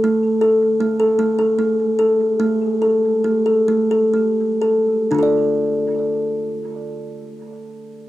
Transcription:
\new Staff \with { instrumentName = "Kalimba" } { \time 6/8 \key d \minor \tempo 4. = 45 a8 a'8 a16 a'16 a16 a'16 a8 a'8 | a8 a'8 a16 a'16 a16 a'16 a8 a'8 | <d d' f' a' d''>2. | }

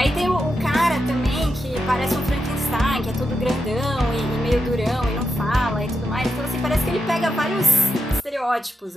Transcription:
<<
  \new Staff \with { instrumentName = "Tonewheel organ" } { \time 4/4 \key d \mixolydian \tempo 4 = 88 <a fis' a' d''>1 | <d' fis' a' d''>1 | <d' fis' a' d''>1 | }
  \new Staff \with { instrumentName = "Distorted electric guitar" } { \clef bass \time 4/4 \key d \mixolydian <g, d>16 <d, a,>16 <d, a,>16 <d, a,>16 <b, fis b>8. <e, b,>16 <d, a,>8 <fis, cis fis>8. <d, a, d>8. | <d, a,>16 <d, a,>16 <d, a,>16 <d, a,>16 <e, b,>16 <d, a,>8 <d, a, d>8. <e, b,>16 <d, a,>8 <a, e>16 <d, a,>16 <d, a,>16 | <g, d>16 <d, a,>16 <d, a,>16 <d, a,>16 <b, fis b>8. <e, b,>16 <a, e a>8 <d, a,>16 <d a>16 <c g c'>8 <d, a, d>8 | }
  \new Staff \with { instrumentName = "Overdriven electric guitar" } { \clef bass \time 4/4 \key d \mixolydian <g, d>16 <d, a,>16 <d, a,>16 <d, a,>16 <b, fis b>8. <e, b,>16 <d, a,>8 <fis, cis fis>8. <d, a, d>8. | <d, a,>16 <d, a,>16 <d, a,>16 <d, a,>16 <e, b,>16 <d, a,>8 <d, a, d>8. <e, b,>16 <d, a,>8 <a, e>16 <d, a,>16 <d, a,>16 | <g, d>16 <d, a,>16 <d, a,>16 <d, a,>16 <b, fis b>8. <e, b,>16 <a, e a>8 <d, a,>16 <d a>16 <c g c'>8 <d, a, d>8 | }
  \new Staff \with { instrumentName = "Overdriven electric guitar" } { \clef bass \time 4/4 \key d \mixolydian <g, d>16 <d, a,>16 <d, a,>16 <d, a,>16 <b, fis b>8. <e, b,>16 <d, a,>8 <fis, cis fis>8. <d, a, d>8. | <d, a,>16 <d, a,>16 <d, a,>16 <d, a,>16 <e, b,>16 <d, a,>8 <d, a, d>8. <e, b,>16 <d, a,>8 <a, e>16 <d, a,>16 <d, a,>16 | <g, d>16 <d, a,>16 <d, a,>16 <d, a,>16 <b, fis b>8. <e, b,>16 <a, e a>8 <d, a,>16 <d a>16 <c g c'>8 <d, a, d>8 | }
  \new Staff \with { instrumentName = "Fingered electric bass" } { \clef bass \time 4/4 \key d \mixolydian g,,16 d,,16 d,,16 d,,16 b,,8. e,,16 d,,8 fis,,8. d,,8. | d,,16 d,,16 d,,16 d,,16 e,,16 d,,8 d,,8. e,,16 d,,8 a,,16 d,,16 d,,16 | g,,16 d,,16 d,,16 d,,16 b,,8. e,,16 r2 | }
  \new DrumStaff \with { instrumentName = "Drums" } \drummode { \time 4/4 <bd cymr>8 cymr8 <cymr sn>8 cymr16 bd16 <bd cymr>8 cymr8 <cymr sn>16 bd16 cymr8 | <bd cymr>8 cymr8 <cymr sn>8 cymr16 bd16 cymr8 <bd cymr>16 sn16 <cymr sn>16 <bd sn>16 cymr8 | <bd cymr>8 cymr8 <cymr sn>8 cymr16 bd16 r4 tommh8 sn16 bd16 | }
>>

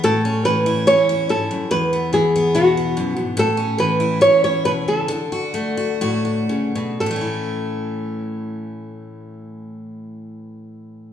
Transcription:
<<
  \new Staff \with { instrumentName = "Nylon-string guitar" } { \time 4/4 \key a \major \tempo 4 = 135 a'4 b'4 cis''4 a'4 | b'4 gis'4 fis'4. r8 | a'4 b'4 cis''8 cis''8 b'8 a'8~ | a'2. r4 |
a'1~ | a'1 | }
  \new Staff \with { instrumentName = "Steel-string acoustic guitar" } { \clef bass \time 4/4 \key a \major << { r8 cis'4 e'8 cis'8 e'4.~ | e'8 b4 b8 b8 b4. | r8 cis'4 e'8 cis'8 e'4. | r8 fis'4 fis'8 fis'8 fis'4. |
<e a cis' e'>1~ | <e a cis' e'>1 | } \\ { a,4 e4 e,4 gis,8 fis,8 | e,4 e4 b,4 fis,8 gis,8 | a,4 e4 e,4 b,8 cis8 | d4 a4 a,4 cis8 b,8 |
a,1~ | a,1 | } >> }
>>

